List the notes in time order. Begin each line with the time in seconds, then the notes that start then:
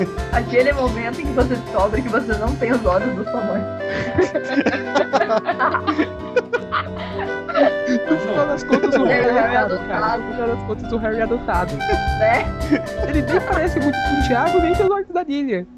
Already playing: F3
0.05 A3 E4 G4, muted cavaquinho stroke, ride
0.17 A4 C5 F5, kick, cross-stick, ride
0.32 C3 G4, kick, cross-stick, ride
0.45 A3 E4 F4 G4 A4 C5 F5
0.58 E4 G4 A4 C5 F5, cross-stick, ride
0.71 A4 C5 F5, kick, ride
0.86 F3 A3 E4 F4 G4 A4 C5 F5, kick, cross-stick, ride
1.00 A3 E4 G4 A4 C5 F5
1.11 muted cavaquinho stroke, cross-stick, ride
1.24 A3 G4 A4 C5 F5, kick, ride
1.40 C3, kick, cross-stick, ride
1.54 A4 C5 F5, cross-stick
1.65 A3 E4 G4 A4 C5 F5, ride
1.78 A4 C5 F5, kick, cross-stick, ride
1.93 F3 E4 A4 C5 F5, kick, ride
2.07 A4 C5 F5, cross-stick
2.18 A3 E4 G4, muted cavaquinho stroke, ride
2.30 A4 C5 F5, kick, cross-stick, ride
2.46 C3, kick, cross-stick, ride
2.59 A3 E4 G4 A4 C5 F5
2.70 E4 A4 C5 F5, cross-stick, ride
2.83 A4 C5 F5, kick, ride
2.99 C3 B3 E4 G4 B4 C5 G5
3.12 B4 C5 G5
3.24 E5, muted cavaquinho stroke
3.36 B3 E4 G4 B4 C5 G5
3.53 G2
3.66 B4 C5 G5
3.77 B3 E4 G4 B4 C5 D5 G5
3.89 B4 C5 G5
4.05 C3 E4 B4 C5 G5
4.31 B3 E4 G4 C5, muted cavaquinho stroke
4.44 B4 C5 G5
4.60 G2
4.72 B3 E4 G4 B4 C5 G5
4.84 E4 B4 C5 G5
4.97 B4 C5 G5
5.11 B2 F#3 A3 D#4 G#4 A4 B4 D#5
5.26 A4 B4 D#5
5.38 F#4, muted cavaquinho stroke
5.51 F#3 A3 D#4 A4 B4 D#5
5.66 F#2
5.80 F#3 A3 D#4 A4 B4 D#5
5.91 D#4 A4 B4 D#5
6.04 A4 B4 D#5
6.19 B2 F#3 A3 D#4 A4 B4 D#5
6.45 muted cavaquinho stroke
6.57 F#3 A3 D#4 A4 B4 D#5
6.73 F#2
6.86 F#3 A3 D#4 A4 B4 D#5
6.98 D#4 A4 B4 D#5
7.10 B3 D4 G4 A4 B4 D#5
7.24 E3 E4 G4 B4 D5
7.38 G4 B4 D5
7.50 muted cavaquinho stroke
7.54 D5
7.63 B3 D4 G4 B4 D5
7.80 B2
7.92 G4 B4 D5
8.04 D4 E4 G4 B4 C5 D5
8.17 G4 B4 D5
8.32 E3 E4 G4 B4 D5
8.48 B3 D4 G4
8.57 B4, muted cavaquinho stroke
8.70 B3 D4 G4 B4 D5
8.87 B2
8.99 G4 B4 D5
9.11 B3 D4 E4 G4 B4 D5
9.23 G4 B4 D5
9.38 G2 F3 B3 D4 G4 B4 F5
9.43 B4
9.52 G4 B4 F5
9.65 B4, muted cavaquinho stroke
9.77 F3 B3 D4 G4 B4 F5
9.94 D3
10.06 G4 B4 F5
10.18 F3 B3 D4 G4 B4 F5
10.31 G4 B4 F5
10.46 G2 D4 G4 B4 F5
10.73 F3 B3 D4, muted cavaquinho stroke
10.84 G4 B4 F5
11.01 D3 F3 B3 D4
11.12 F3 B3 D4 G4 B4 F5
11.25 D4 G4 B4 F5
11.38 G4 B4 F5
11.52 C3 G3 A3 E4 A4 C5 E5, kick, closed hi-hat
11.66 A4 C5 E5, cross-stick
11.78 G5, muted cavaquinho stroke, closed hi-hat
11.90 G3 A3 E4 A4 C5 E5, kick, cross-stick
12.07 G2, kick, closed hi-hat
12.20 A4 C5 E5
12.32 G3 A3 E4 A4 C5 E5, cross-stick, closed hi-hat
12.43 G3 A3 E4 A4 C5 E5, kick
12.59 C3 E4 A4 C5 E5, kick, cross-stick, closed hi-hat
12.86 G3 A3 E4 D5, muted cavaquinho stroke, cross-stick, closed hi-hat
12.97 A4 C5 E5, kick
13.13 G2 G3 A3 E4, kick, closed hi-hat
13.27 G3 A3 E4 A4 C5 E5, cross-stick, closed hi-hat
13.39 E4 A4 C5 E5, closed hi-hat
13.51 A4 C5 E5, kick, cross-stick, closed hi-hat
13.66 G2 F3 B3 D4 G4 B4 D5 F5, kick, closed hi-hat
13.80 G4 B4 F5, cross-stick, closed hi-hat
13.92 G5, muted cavaquinho stroke, closed hi-hat
14.04 F3 B3 D4 G4 B4 F5, kick, cross-stick
14.20 D3, kick, closed hi-hat
14.33 G4 B4 F5, closed hi-hat
14.45 F3 B3 D4 G4 B4 F5, cross-stick, closed hi-hat
14.57 G4 B4 F5, kick, closed hi-hat
14.71 G2 D4 G4 B4 F5, kick, cross-stick, closed hi-hat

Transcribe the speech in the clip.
Aquele momento em que você descobre que você não tem os olhos da sua mãe. No final das contas, o O Harry é Harry é adotado, cara. No final das contas, o Harry é adotado. Né? Ele nem parece muito com o Thiago, nem tem os olhos da Lilian.